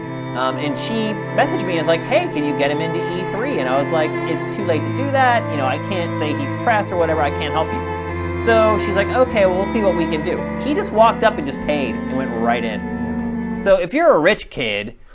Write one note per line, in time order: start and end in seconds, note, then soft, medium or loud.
0.00 0.99 C3 medium
0.00 0.57 E4 medium
0.56 1.69 E3 medium
0.56 1.13 D4 medium
0.56 1.69 A4 medium
1.11 2.18 C3 medium
1.11 2.31 E4 loud
1.71 2.87 E3 medium
1.71 2.87 A4 medium
2.31 3.33 C3 medium
2.31 3.45 A4 loud
2.88 4.00 E3 medium
2.88 4.01 A4 medium
3.44 4.47 C3 medium
3.44 4.61 F4 loud
4.03 4.59 E3 medium
4.03 4.59 A4 soft
4.59 5.58 A2 medium
4.59 5.13 E3 medium
4.59 5.16 E4 medium
4.59 5.14 C5 medium
5.14 6.27 E3 medium
5.14 5.71 D4 medium
5.14 6.29 C5 medium
5.70 6.77 A2 medium
5.70 6.88 E4 loud
6.30 6.91 E3 medium
6.30 6.90 C5 medium
6.89 7.95 F2 medium
6.89 7.50 E3 medium
6.89 8.11 A4 loud
6.89 7.49 C5 medium
7.51 8.65 E3 medium
7.51 8.65 C5 medium
8.08 9.10 F2 medium
8.08 9.25 F4 loud
8.67 9.23 E3 medium
8.67 9.23 C5 medium
9.23 10.23 D2 medium
9.23 9.79 F3 medium
9.23 10.39 E4 loud
9.23 9.78 B4 soft
9.79 10.92 F3 medium
9.79 10.91 B4 medium
10.37 11.38 D2 medium
10.37 10.94 D4 medium
10.94 11.49 F3 medium
10.94 11.53 B3 medium
10.94 11.50 B4 medium
11.50 12.56 D#2 medium
11.50 12.09 F#3 soft
11.50 12.70 C4 medium
11.50 12.09 A4 medium
12.10 13.31 F#3 medium
12.10 13.31 A4 medium
12.71 13.70 D#2 medium
12.71 13.35 B3 medium
13.34 13.70 F#3 soft
13.34 13.70 A3 medium
13.34 13.70 A4 soft